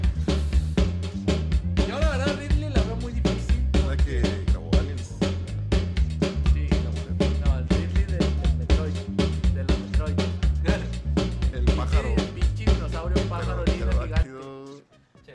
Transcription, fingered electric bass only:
0.15 0.25 D#2 medium
0.27 0.46 D2 medium
0.52 0.71 D#2 medium
0.78 1.05 F2 medium
1.14 1.23 G2 medium
1.27 1.55 D#2 medium
1.64 1.73 F2 medium
1.77 2.04 G2 medium
2.13 2.22 F2 medium
2.25 2.44 G1 medium
2.50 2.69 G#1 medium
2.76 3.03 A#1 medium
3.12 3.22 C2 medium
3.25 3.43 A#1 medium
3.49 3.68 C2 medium
3.74 4.02 D2 medium
4.11 4.20 C2 medium
4.24 4.42 F1 medium
4.48 4.66 G1 medium
4.73 5.01 F1 medium
5.10 5.19 G1 medium
5.23 5.42 F1 medium
5.48 5.66 G#1 medium
5.72 5.90 F2 medium
5.97 6.25 D#2 medium
6.34 6.44 D2 medium
6.45 6.64 D2 medium
6.71 6.99 D#2 medium
7.09 7.18 F2 medium
7.21 7.39 D2 medium
7.45 7.64 D#2 medium
7.70 7.98 F2 medium
8.08 8.17 D#2 medium
8.21 8.39 D2 medium
8.44 8.63 D#2 medium
8.69 8.97 F2 loud
9.07 9.16 G2 medium
9.20 9.38 D#2 medium
9.44 9.62 F2 medium
9.69 9.96 G2 medium
10.06 10.34 F2 medium
10.42 10.61 D2 medium
10.68 10.96 A#1 medium
11.05 11.14 D2 medium
11.18 11.46 A#1 medium
11.55 11.65 C2 medium
11.67 11.95 D2 medium
12.04 12.14 C2 medium
12.17 12.36 G1 medium
12.41 12.60 G#1 medium
12.67 12.95 A#1 loud
13.05 13.14 C2 medium
13.16 13.35 G#1 medium
13.41 13.60 A#1 medium
13.80 13.89 C2 medium
13.92 14.01 A#1 medium
14.05 14.14 G#1 medium

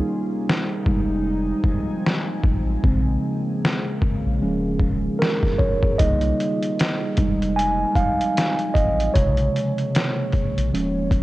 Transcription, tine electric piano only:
0.00 0.82 G3 medium
0.00 0.82 A#3 soft
0.00 0.83 D#4 medium
0.86 2.00 G3 medium
0.86 2.01 G#3 soft
0.86 2.01 D#4 medium
2.83 3.98 C#3 medium
2.83 3.98 G#3 soft
2.83 3.98 C4 medium
4.41 4.96 F3 medium
4.41 4.96 G#3 soft
4.41 4.97 C#4 medium
5.19 5.60 A#4 medium
5.58 6.00 C#5 medium
5.98 7.14 G3 medium
5.98 7.14 A#3 medium
5.98 7.14 D#4 medium
5.98 7.53 D#5 loud
7.17 8.32 G3 medium
7.17 8.32 G#3 soft
7.17 8.33 D#4 medium
7.56 7.93 G#5 loud
7.96 8.77 F5 loud
8.74 9.15 D#5 loud
9.14 10.69 C3 medium
9.14 10.69 C#3 medium
9.14 10.69 G#3 soft
9.14 11.22 C#5 loud
10.73 11.22 F3 medium
10.73 11.22 G#3 soft
10.73 11.22 C#4 medium

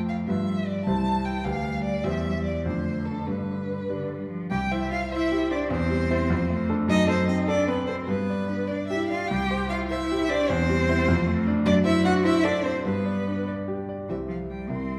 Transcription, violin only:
0.09 0.17 F5 medium
0.27 0.68 E5 medium
0.67 0.84 D5 medium
0.85 1.26 A5 loud
1.25 1.46 G5 medium
1.44 1.83 F5 medium
1.83 2.05 D5 medium
2.04 2.43 E5 medium
2.44 2.64 D5 medium
2.65 3.07 C5 medium
3.05 3.27 A4 medium
3.26 4.30 B4 medium
4.51 4.73 G5 loud
4.71 4.90 E5 medium
4.91 5.10 F5 medium
5.11 5.50 E5 medium
5.51 5.59 D5 loud
5.71 6.67 C5 loud
6.89 7.08 D#5 loud
7.09 7.28 C5 loud
7.28 7.36 D#5 loud
7.48 7.67 D5 loud
7.68 7.86 B4 medium
7.87 7.95 C5 medium
8.07 8.69 B4 loud
8.67 8.86 D5 medium
8.87 9.08 E5 medium
9.08 9.29 F5 medium
9.27 9.69 G5 loud
9.69 9.77 F5 medium
9.89 10.31 E5 loud
10.30 10.51 D5 loud
10.49 11.46 C5 loud
11.66 11.73 D5 loud
11.85 12.04 E5 loud
12.05 12.12 F#5 loud
12.25 12.45 E5 loud
12.43 12.65 D5 loud
12.64 12.84 C5 loud
12.84 13.46 B4 medium
14.09 14.17 E5 medium
14.30 14.38 F5 soft
14.50 14.69 G5 soft
14.70 14.98 C6 medium

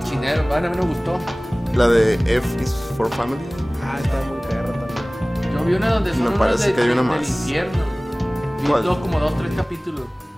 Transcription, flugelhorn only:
0.00 0.38 F#4 medium
0.36 1.94 A4 loud
2.21 3.55 G4 medium
4.05 4.99 D5 loud
4.98 5.91 C5 loud
5.90 5.98 A#4 loud
5.97 6.06 A4 medium
6.04 6.35 A#4 loud
6.36 7.30 A#4 loud
7.28 7.76 F#4 medium
7.74 9.32 A4 loud
9.59 9.63 G4 medium

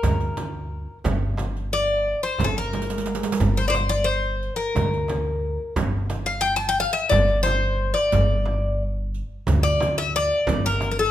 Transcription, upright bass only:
0.03 0.84 D2 medium
1.05 2.12 G1 medium
2.40 3.21 G1 medium
3.41 4.48 G1 medium
4.75 5.56 D2 medium
5.77 6.84 G1 loud
7.12 7.92 G1 medium
8.13 9.20 G1 loud
9.48 10.28 D2 medium
10.48 11.10 G1 loud

